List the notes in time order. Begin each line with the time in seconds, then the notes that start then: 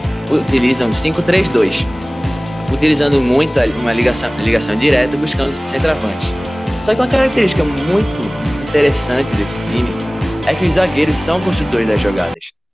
Already playing: A3 C4 A4
0.03 A1 A2 E3 A3 C4, kick, closed hi-hat
0.27 C4, closed hi-hat
0.39 snare
0.48 A1 E4, kick, snare, closed hi-hat
0.70 C4, closed hi-hat
0.92 E2 A3, kick, closed hi-hat
1.14 A1 C4, closed hi-hat
1.36 A1 B4, kick, snare, closed hi-hat
1.58 E4, closed hi-hat
1.79 E2 A2, kick, closed hi-hat
2.02 C4, closed hi-hat
2.24 A1 E4, kick, snare, closed hi-hat
2.46 C4, closed hi-hat
2.68 A1 A3, kick, closed hi-hat
2.90 A1 C4, closed hi-hat
3.12 A1 B4, kick, snare, closed hi-hat
3.34 E4, closed hi-hat
3.56 D2 D3 F3 A3 D4, kick, closed hi-hat
3.78 D4, closed hi-hat
4.00 D2 F4, kick, snare, closed hi-hat
4.22 D4, closed hi-hat
4.45 A1 A3, kick, closed hi-hat
4.67 D2 D4, closed hi-hat
4.89 D2 A4, kick, snare, closed hi-hat
5.11 F4, closed hi-hat
5.33 F2 F3 A3 C4, kick, closed hi-hat
5.56 C4, closed hi-hat
5.69 snare
5.79 F2 F4, kick, snare, closed hi-hat
6.01 C4, closed hi-hat
6.23 F2 A3, kick, closed hi-hat
6.45 F2 C4, closed hi-hat
6.67 E2 A4, kick, snare, closed hi-hat
6.89 D2 F4, closed hi-hat
7.10 D2 D3 F3 A3 D4 C5 F5 D6, kick, crash
7.14 F4
7.33 D2, closed hi-hat
7.56 D2, kick, snare
7.77 F3 A3 D4, closed hi-hat
7.90 snare
8.00 A1, kick
8.23 closed hi-hat
8.45 B1, kick, snare
8.66 A1 A2 E3 A3 C4 E4 A4 G5 C6, closed hi-hat
8.89 kick
9.11 closed hi-hat
9.33 A1 E3 C4 E4, kick, snare
9.55 A1, closed hi-hat
9.67 snare
9.77 A1, kick
10.00 closed hi-hat
10.21 A1, kick, snare
10.42 G1 G2 D3 G3 B3 D4 G4 B4 D6, closed hi-hat
10.65 kick
10.87 G1, closed hi-hat
11.08 G1 B3 D4 G4, kick, snare
11.31 closed hi-hat
11.42 snare
11.53 D2, kick
11.74 closed hi-hat
11.96 B1, kick, snare
12.17 E1 E3 G3 B3 E4 G4 E5, closed hi-hat
12.31 snare